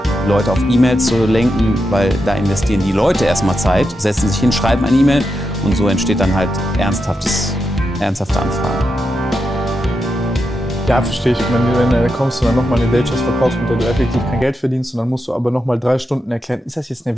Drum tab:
HH |x-x-x-x-x-x-|x-x-x-x-x-x-|x-x-x-x-x-x-|x-x-x-x-x-x-|
SD |------o-----|------o-----|------o-----|------o-----|
T1 |------------|------------|------------|------------|
FT |------------|------------|------------|------------|
BD |o--o-----o--|o--o-----o--|o--o-----o--|o--o-----o--|

HH |x-x-x-x-x-x-|x-x-x-x-x-x-|x-x-x-------|
SD |------o-----|------o-----|--------o---|
T1 |------------|------------|------o-----|
FT |------------|------------|----------o-|
BD |o--o-----o--|o--o-----o--|o-o------o--|